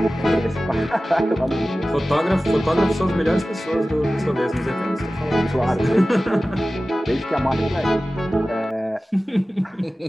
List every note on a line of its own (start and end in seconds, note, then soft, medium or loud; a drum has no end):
0.09 0.24 E1 medium
0.09 0.22 E3 soft
0.09 0.22 A3 medium
0.09 0.22 E4 medium
0.09 0.21 G#4 medium
0.23 0.65 F#1 loud
0.23 0.42 E3 medium
0.23 0.39 A3 medium
0.23 0.42 A3 medium
0.23 0.34 B3 loud
0.23 0.34 E4 loud
0.23 0.39 E4 medium
0.23 0.42 E4 medium
0.23 0.34 G#4 loud
0.23 0.39 G#4 medium
0.23 0.42 G#4 medium
0.23 0.34 B4 loud
0.56 0.71 F#3 medium
0.56 0.66 C#4 medium
0.56 0.66 A4 medium
0.56 0.66 C#5 medium
0.56 muted overdriven electric guitar stroke soft
0.72 0.85 E1 medium
0.72 0.85 E3 medium
0.72 0.86 A3 medium
0.72 0.85 A3 medium
0.72 0.86 E4 medium
0.72 0.85 E4 medium
0.72 0.85 G#4 medium
0.72 0.86 G#4 medium
0.87 1.12 A3 medium
0.87 1.12 C#4 medium
0.87 1.12 E4 medium
0.87 1.12 A4 loud
0.87 muted overdriven electric guitar stroke soft
1.04 1.18 E3 medium
1.04 1.18 A3 medium
1.04 1.19 E4 medium
1.04 1.19 G#4 medium
1.19 1.34 A3 medium
1.19 1.34 E4 medium
1.19 1.34 G#4 loud
1.19 muted overdriven electric guitar stroke soft
1.19 muted slap bass stroke soft
1.36 1.51 A1 medium
1.36 muted overdriven electric guitar stroke soft
1.51 1.65 B1 medium
1.51 1.71 E3 medium
1.51 1.72 A3 medium
1.51 1.66 E4 medium
1.51 1.72 E4 medium
1.51 1.66 G#4 medium
1.51 1.72 G#4 medium
1.67 1.81 F#3 medium
1.67 1.79 C#4 medium
1.67 1.79 A4 medium
1.67 1.79 C#5 medium
1.82 1.97 A1 medium
1.82 1.93 B3 medium
1.82 1.97 E4 medium
1.82 1.93 E4 medium
1.82 1.93 G#4 medium
1.82 1.98 G#4 medium
1.82 1.93 B4 medium
1.82 muted overdriven electric guitar stroke soft
1.99 2.12 F#1 medium
1.99 2.12 E3 medium
1.99 2.12 A3 medium
1.99 2.12 E4 medium
1.99 2.11 G#4 medium
2.13 2.39 A3 loud
2.13 2.39 C#4 loud
2.13 2.39 E4 loud
2.13 2.39 A4 loud
2.13 muted overdriven electric guitar stroke soft
2.30 2.43 F#1 medium
2.30 muted overdriven electric guitar stroke medium
2.45 2.60 A1 medium
2.45 2.59 E3 medium
2.45 2.61 A3 medium
2.45 2.60 A3 medium
2.45 2.61 E4 medium
2.45 2.60 E4 medium
2.45 2.61 G#4 loud
2.45 2.60 G#4 medium
2.62 2.75 E1 medium
2.62 2.75 E3 soft
2.62 2.75 A3 medium
2.62 2.75 E4 medium
2.62 2.75 G#4 medium
2.76 3.18 F#1 loud
2.76 2.98 E3 medium
2.76 2.92 A3 medium
2.76 2.98 A3 medium
2.76 2.87 B3 loud
2.76 2.87 E4 loud
2.76 2.92 E4 medium
2.76 2.98 E4 medium
2.76 2.87 G#4 loud
2.76 2.93 G#4 loud
2.76 2.99 G#4 loud
2.76 2.87 B4 loud
3.08 3.24 F#3 medium
3.08 3.19 C#4 medium
3.08 3.19 A4 medium
3.08 3.19 C#5 medium
3.08 muted overdriven electric guitar stroke soft
3.26 3.39 A1 medium
3.26 3.39 E3 medium
3.26 3.39 A3 medium
3.26 3.39 E4 medium
3.26 3.38 E4 medium
3.26 3.38 G#4 medium
3.26 3.39 G#4 medium
3.40 3.66 A3 medium
3.40 3.66 C#4 medium
3.40 3.65 E4 loud
3.40 3.66 A4 medium
3.40 muted overdriven electric guitar stroke soft
3.58 3.71 E3 medium
3.58 3.72 A3 medium
3.58 3.72 E4 medium
3.58 3.73 G#4 medium
3.72 3.87 A3 medium
3.72 3.87 E4 medium
3.72 3.88 G#4 medium
3.72 muted overdriven electric guitar stroke soft
3.72 muted slap bass stroke soft
3.89 4.02 B1 medium
3.89 muted overdriven electric guitar stroke medium
4.04 4.31 C#2 medium
4.04 4.25 E3 medium
4.04 4.25 A3 medium
4.04 4.19 E4 medium
4.04 4.25 E4 medium
4.04 4.19 G#4 medium
4.04 4.26 G#4 medium
4.21 4.34 F#3 medium
4.21 4.33 A3 medium
4.21 4.33 C#4 medium
4.21 4.33 E4 medium
4.21 4.33 A4 medium
4.35 4.46 B3 medium
4.35 4.46 E4 medium
4.35 4.51 E4 medium
4.35 4.46 G#4 medium
4.35 4.51 G#4 medium
4.35 4.46 B4 medium
4.35 muted overdriven electric guitar stroke soft
4.52 4.65 A1 medium
4.52 4.65 E3 soft
4.52 4.65 A3 soft
4.52 4.65 E4 medium
4.52 4.65 G#4 medium
4.67 4.83 F#3 medium
4.67 4.93 A3 loud
4.67 4.92 C#4 loud
4.67 4.93 E4 loud
4.67 4.93 A4 loud
4.67 muted overdriven electric guitar stroke soft
4.84 4.98 A3 medium
4.84 4.98 E4 medium
4.84 4.98 G#4 medium
4.84 muted overdriven electric guitar stroke soft
4.99 5.14 A1 medium
4.99 5.13 E3 medium
4.99 5.13 A3 medium
4.99 5.06 E4 soft
4.99 5.14 E4 medium
4.99 5.06 G#4 soft
4.99 5.14 G#4 medium
5.15 5.29 E1 medium
5.15 5.29 E3 medium
5.15 5.29 A3 medium
5.15 5.28 E4 medium
5.15 5.28 G#4 medium
5.30 5.72 F#1 loud
5.30 5.51 E3 medium
5.30 5.52 A3 medium
5.30 5.46 A3 medium
5.30 5.41 B3 loud
5.30 5.41 E4 loud
5.30 5.46 E4 medium
5.30 5.52 E4 medium
5.30 5.41 G#4 loud
5.30 5.46 G#4 loud
5.30 5.52 G#4 medium
5.30 5.41 B4 loud
5.62 5.78 F#3 medium
5.62 5.73 C#4 medium
5.62 5.73 A4 medium
5.62 5.73 C#5 medium
5.62 muted overdriven electric guitar stroke soft
5.79 5.92 E1 medium
5.79 5.92 E3 medium
5.79 5.93 A3 medium
5.79 5.92 A3 medium
5.79 5.93 E4 medium
5.79 5.92 E4 medium
5.79 5.92 G#4 medium
5.79 5.93 G#4 medium
5.93 6.20 A3 medium
5.93 6.20 C#4 medium
5.93 6.20 E4 loud
5.93 6.20 A4 loud
5.93 muted overdriven electric guitar stroke soft
6.10 6.24 E3 medium
6.10 6.24 A3 medium
6.10 6.25 E4 medium
6.10 6.25 G#4 medium
6.25 6.41 A3 medium
6.25 6.41 E4 medium
6.25 6.41 G#4 medium
6.25 muted overdriven electric guitar stroke soft
6.25 muted slap bass stroke medium
6.42 6.55 A1 medium
6.42 muted overdriven electric guitar stroke soft
6.56 6.84 B1 medium
6.56 6.75 E3 medium
6.56 6.75 A3 medium
6.56 6.73 E4 medium
6.56 6.75 E4 medium
6.56 6.73 G#4 medium
6.56 6.76 G#4 medium
6.74 6.88 F#3 medium
6.74 6.87 A3 medium
6.74 6.87 C#4 medium
6.74 6.87 E4 medium
6.74 6.87 A4 medium
6.89 7.00 B3 medium
6.89 7.04 E4 medium
6.89 7.00 E4 medium
6.89 7.04 G#4 medium
6.89 7.00 G#4 medium
6.89 7.00 B4 medium
6.89 muted overdriven electric guitar stroke soft
7.06 7.19 A1 medium
7.06 7.19 E3 soft
7.06 7.19 A3 medium
7.06 7.18 E4 medium
7.06 7.18 G#4 medium
7.21 7.47 A3 medium
7.21 7.47 C#4 loud
7.21 7.47 E4 loud
7.21 7.47 A4 loud
7.21 muted overdriven electric guitar stroke soft
7.37 7.50 F#1 medium
7.37 muted overdriven electric guitar stroke soft
7.51 7.67 F#1 loud
7.51 7.66 E3 medium
7.51 7.66 A3 medium
7.51 7.67 A3 medium
7.51 7.68 E4 medium
7.51 7.67 E4 medium
7.51 7.68 G#4 medium
7.51 7.67 G#4 medium
7.69 7.82 E1 medium
7.69 7.82 E3 medium
7.69 7.82 A3 medium
7.69 7.82 E4 medium
7.69 7.81 G#4 medium
7.83 8.25 F#1 loud
7.83 7.99 A3 medium
7.83 7.94 B3 loud
7.83 7.99 E4 medium
7.83 7.94 E4 medium
7.83 7.94 G#4 loud
7.83 7.99 G#4 loud
7.83 7.94 B4 loud
8.16 8.31 F#3 medium
8.16 8.26 C#4 medium
8.16 8.27 A4 medium
8.16 8.27 C#5 medium
8.32 8.45 A1 medium
8.32 8.46 A3 medium
8.32 8.46 E4 medium
8.32 8.46 G#4 medium
8.47 8.71 A3 medium
8.47 8.71 C#4 medium
8.47 8.71 E4 medium
8.47 8.71 A4 medium